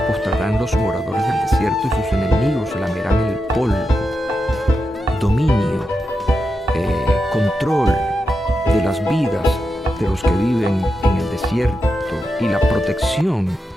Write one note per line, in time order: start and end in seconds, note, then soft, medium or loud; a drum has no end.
0.00 0.32 E4 medium
0.00 0.32 A4 medium
0.00 0.33 C5 medium
0.00 0.35 D5 loud
0.00 0.31 E5 medium
0.00 0.33 A5 medium
0.32 0.53 E4 medium
0.32 0.52 A4 medium
0.32 0.53 E5 medium
0.32 0.72 E5 medium
0.32 0.51 A5 medium
0.32 bombo rim medium
0.32 bombo low medium
0.53 0.71 E4 soft
0.53 0.72 A4 soft
0.53 0.72 A5 soft
0.53 bombo low soft
0.72 1.11 E4 medium
0.72 1.12 A4 medium
0.72 1.12 C5 medium
0.72 1.11 E5 medium
0.72 1.09 E5 medium
0.72 1.12 A5 medium
0.72 bombo low medium
1.12 1.31 E4 medium
1.12 1.31 A4 medium
1.12 1.32 E5 medium
1.12 1.53 G5 medium
1.12 1.30 A5 medium
1.31 1.51 E4 soft
1.31 1.51 A4 soft
1.31 1.52 A5 soft
1.52 1.91 E4 medium
1.52 1.91 A4 medium
1.52 1.92 C5 medium
1.52 1.91 E5 medium
1.52 1.93 A5 loud
1.52 1.92 A5 medium
1.52 bombo low medium
1.92 2.12 E4 soft
1.92 2.11 A4 medium
1.92 2.64 E5 medium
1.92 2.12 E5 medium
1.92 2.10 A5 medium
1.92 bombo rim medium
1.92 bombo low medium
2.11 2.31 E4 soft
2.11 2.31 A4 soft
2.11 2.31 A5 soft
2.11 bombo low medium
2.31 2.70 E4 medium
2.31 2.70 A4 medium
2.31 2.71 C5 medium
2.31 2.69 E5 medium
2.31 2.71 A5 medium
2.31 bombo low medium
2.64 2.72 E5 medium
2.70 2.90 E4 medium
2.70 2.90 A4 medium
2.70 3.12 D5 medium
2.70 2.91 E5 medium
2.70 2.89 A5 medium
2.90 3.09 E4 soft
2.90 3.09 A4 soft
2.90 3.09 A5 medium
3.09 3.48 E4 medium
3.09 3.49 A4 medium
3.09 3.50 C5 medium
3.09 3.48 E5 medium
3.09 3.50 E5 medium
3.09 3.49 A5 medium
3.09 bombo low medium
3.49 3.69 E4 medium
3.49 3.68 A4 medium
3.49 3.70 E5 medium
3.49 3.56 E5 medium
3.49 3.67 A5 medium
3.49 bombo rim medium
3.49 bombo low soft
3.69 3.88 E4 soft
3.69 3.88 A4 soft
3.69 3.89 D5 medium
3.69 3.89 A5 soft
3.69 bombo low medium
3.89 4.28 E4 medium
3.89 4.28 A4 medium
3.89 4.29 C5 medium
3.89 5.05 C5 medium
3.89 4.27 E5 medium
3.89 4.29 A5 medium
3.89 bombo low medium
4.28 4.49 E4 soft
4.28 4.48 A4 medium
4.28 4.49 E5 medium
4.28 4.47 A5 medium
4.28 bombo rim soft
4.48 4.68 E4 soft
4.48 4.68 A4 soft
4.48 4.69 A5 soft
4.48 bombo low medium
4.68 5.07 E4 medium
4.68 5.08 A4 medium
4.68 5.08 C5 medium
4.68 5.07 E5 medium
4.68 5.09 A5 medium
4.68 bombo low medium
5.07 5.29 E4 medium
5.07 5.28 A4 medium
5.07 5.28 E5 medium
5.07 5.28 A5 medium
5.07 bombo rim medium
5.07 bombo low medium
5.28 5.48 E4 soft
5.28 5.48 A4 soft
5.28 5.49 A5 medium
5.28 bombo low medium
5.48 5.88 G4 medium
5.48 5.87 B4 medium
5.48 5.85 B4 medium
5.48 5.88 D5 medium
5.48 5.87 G5 medium
5.48 5.88 B5 medium
5.48 bombo low medium
5.88 6.08 B4 medium
5.88 6.08 D5 medium
5.88 6.08 G5 soft
5.88 6.07 B5 medium
6.08 6.27 B4 soft
6.08 6.27 D5 soft
6.08 6.15 D5 medium
6.08 6.27 B5 medium
6.28 6.68 G4 medium
6.28 6.67 B4 medium
6.28 6.67 D5 medium
6.28 6.65 E5 medium
6.28 6.66 G5 medium
6.28 6.67 B5 medium
6.28 bombo low medium
6.68 6.87 B4 medium
6.68 7.05 D5 medium
6.68 6.87 D5 medium
6.68 6.87 G5 medium
6.68 6.86 B5 medium
6.68 bombo rim medium
6.68 bombo low medium
6.87 7.06 B4 soft
6.87 7.06 D5 soft
6.87 7.06 B5 soft
6.87 bombo low soft
7.07 7.47 G4 medium
7.07 7.45 B4 medium
7.07 7.46 D5 medium
7.07 7.64 D5 medium
7.07 7.45 G5 medium
7.07 7.46 B5 medium
7.07 bombo low medium
7.46 7.67 B4 medium
7.46 7.66 D5 medium
7.46 7.66 G5 medium
7.46 7.65 B5 medium
7.67 7.86 B4 soft
7.67 7.86 D5 soft
7.67 8.23 G5 medium
7.67 7.86 B5 soft
7.86 8.26 G4 medium
7.86 8.25 B4 medium
7.86 8.26 D5 medium
7.86 8.25 G5 medium
7.86 8.26 B5 medium
7.86 bombo low medium
8.26 8.46 B4 soft
8.26 8.45 D5 medium
8.26 9.81 E5 loud
8.26 8.46 G5 medium
8.26 8.44 B5 medium
8.26 bombo rim medium
8.26 bombo low medium
8.45 8.65 B4 soft
8.45 8.66 D5 soft
8.45 8.65 B5 medium
8.45 bombo low medium
8.65 9.04 E4 medium
8.65 9.05 G#4 medium
8.65 9.05 B4 medium
8.65 9.04 E5 medium
8.65 9.05 G#5 medium
8.65 bombo low medium
9.05 9.25 E4 medium
9.05 9.24 B4 medium
9.05 9.25 E5 medium
9.05 9.23 G#5 medium
9.24 9.43 E4 soft
9.24 9.43 B4 medium
9.24 9.43 G#5 medium
9.44 9.83 E4 medium
9.44 9.84 G#4 medium
9.44 9.84 B4 medium
9.44 9.83 E5 medium
9.44 9.84 G#5 medium
9.44 bombo low medium
9.84 10.03 E4 medium
9.84 10.03 B4 medium
9.84 10.04 E5 medium
9.84 10.02 G#5 medium
9.84 bombo rim medium
9.84 bombo low medium
10.03 10.23 E4 soft
10.03 10.23 B4 soft
10.03 10.23 G#5 medium
10.07 bombo low medium
10.23 10.62 E4 medium
10.23 10.63 G#4 medium
10.23 10.63 B4 medium
10.23 10.62 E5 medium
10.23 10.63 G#5 medium
10.23 bombo low medium
10.63 10.83 E4 medium
10.63 10.82 B4 medium
10.63 10.83 E5 medium
10.63 10.82 G#5 medium
10.63 bombo rim soft
10.83 11.02 E4 soft
10.83 11.02 B4 soft
10.83 11.02 G#5 medium
10.83 bombo low medium
11.03 11.41 E4 medium
11.03 11.43 G#4 medium
11.03 11.42 B4 loud
11.03 11.40 E5 medium
11.03 11.42 G#5 loud
11.03 bombo low medium
11.42 11.62 E4 medium
11.42 11.61 B4 medium
11.42 11.62 E5 medium
11.42 11.60 G#5 medium
11.42 bombo rim medium
11.42 bombo low medium
11.62 11.81 E4 soft
11.62 11.82 B4 soft
11.62 11.82 G#5 medium
11.62 bombo low medium
11.82 12.21 E4 medium
11.82 12.22 A4 medium
11.82 12.21 C5 medium
11.82 12.20 C5 medium
11.82 12.20 E5 medium
11.82 12.22 A5 medium
11.82 bombo low medium
12.22 12.42 E4 medium
12.22 12.41 C5 medium
12.22 12.41 D5 medium
12.22 12.42 E5 soft
12.22 12.40 A5 medium
12.42 12.61 E4 soft
12.42 12.61 C5 medium
12.42 13.03 D5 loud
12.42 12.61 A5 medium
12.61 13.00 E4 medium
12.61 13.01 A4 medium
12.61 13.01 C5 medium
12.61 13.00 E5 medium
12.61 13.01 A5 medium
12.61 bombo low medium
13.01 13.20 E4 medium
13.01 13.20 C5 medium
13.01 13.21 E5 medium
13.01 13.19 A5 medium
13.01 bombo low medium